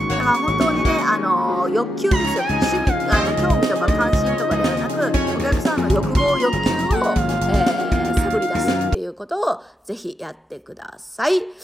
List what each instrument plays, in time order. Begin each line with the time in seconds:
Already playing: grand piano D#3 G#3 A#3 C#4 F#4, analog synth pad F#3 A#3 C#4 G#4, analog synth lead C#6
0.10 slap bass G#1, horn section A#3 F#4 C#5, closed hi-hat
0.23 closed hi-hat
0.34 closed hi-hat
0.46 slap bass G#1, grand piano D#3 G#3 A#3 C#4 F#4, closed hi-hat
0.60 slap bass A#1, snare
0.72 grand piano D#3 G#3 A#3 C#4 F#4
0.85 horn section A#3 F#4 D#5, kick, closed hi-hat
0.98 closed hi-hat
1.48 grand piano D#3 G#3 A#3 C#4 F4
1.55 grand piano F#4
2.11 slap bass C#2, analog synth pad C#3 D#4 F4 C5, grand piano F3 C4 C#4 D#4 G#4, analog synth lead A#5, kick, crash
2.24 horn section C#4 C#5, closed hi-hat
2.36 analog synth lead G#5, closed hi-hat
2.48 slap bass C#2, grand piano F3 C4 C#4 D#4 G#4, horn section D#4 D#5, closed hi-hat
2.62 slap bass C2, snare
2.75 closed hi-hat
2.86 grand piano F3 C4 C#4 D#4 G#4, analog synth lead F5, kick, closed hi-hat
3.00 closed hi-hat
3.12 slap bass D#2, horn section C4 C5, analog synth lead D#5, kick, closed hi-hat
3.24 grand piano F3 C4 C#4 D#4 G#4, snare, closed hi-hat
3.37 slap bass C#2, closed hi-hat
3.50 kick, closed hi-hat
3.63 snare
3.75 grand piano F3 C4 C#4 D#4 G#4, closed hi-hat
3.82 analog synth lead D5
3.88 slap bass D2, analog synth lead D#5, kick, closed hi-hat
4.00 closed hi-hat
4.12 slap bass C#2, grand piano F3 C4 C#4 D#4 G#4, kick, closed hi-hat
4.26 horn section C#4 C#5, closed hi-hat
4.38 closed hi-hat
4.50 slap bass C#2, grand piano F3 C4 C#4 D#4 G#4, horn section D#4 D#5, closed hi-hat
4.64 slap bass D#2, snare
4.77 snare, closed hi-hat
4.88 grand piano F3 C4 C#4 D#4 G#4, closed hi-hat
5.02 closed hi-hat
5.14 slap bass F2, horn section C#4 C#5, kick, closed hi-hat
5.26 grand piano F3 C4 C#4 D#4 G#4, snare, closed hi-hat
5.39 slap bass D#2, closed hi-hat
5.52 kick, snare, closed hi-hat
5.65 snare
5.77 slap bass F2, grand piano F3 C4 C#4 D#4 G#4, closed hi-hat
5.90 slap bass G#1, kick, closed hi-hat
6.03 slap bass G1, closed hi-hat
6.14 slap bass F#1, grand piano F#3 A#3 C#4 F4 G#4, analog synth pad F#3 G#3 A#3 F4, analog synth lead C6, kick, closed hi-hat
6.28 closed hi-hat
6.40 analog synth lead A#5, closed hi-hat
6.52 slap bass F#1, grand piano F#3 A#3 C#4 F4 G#4, closed hi-hat
6.66 slap bass F1, snare
6.79 snare, closed hi-hat
6.90 grand piano F#3 A#3 C#4 F4 G#4, analog synth lead F#5, kick, closed hi-hat
7.04 closed hi-hat
7.16 slap bass G#1, analog synth lead F5, kick, closed hi-hat
7.28 grand piano F#3 A#3 C#4 F4 G#4, snare, closed hi-hat
7.41 slap bass F#1, closed hi-hat
7.54 kick, snare, closed hi-hat
7.67 snare
7.78 grand piano F#3 A#3 C#4 F4 G#4, closed hi-hat
7.92 slap bass E2, analog synth lead F5, kick, closed hi-hat
8.05 closed hi-hat
8.16 slap bass D#2, analog synth pad D#3 F#3 C#4 F4, grand piano F#3 C#4 D#4 F4 A#4, kick, closed hi-hat
8.30 closed hi-hat
8.42 closed hi-hat
8.53 slap bass D#2, grand piano F#3 C#4 D#4 F4 A#4, closed hi-hat
8.67 slap bass F#2, snare
8.81 closed hi-hat
8.92 grand piano F#3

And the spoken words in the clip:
だから本当にね、あの、欲求ですよ。趣味、あの、興味とか関心とかではなく、お客さんの欲望、欲求を、えー、探り出すっていうことをぜひやってください。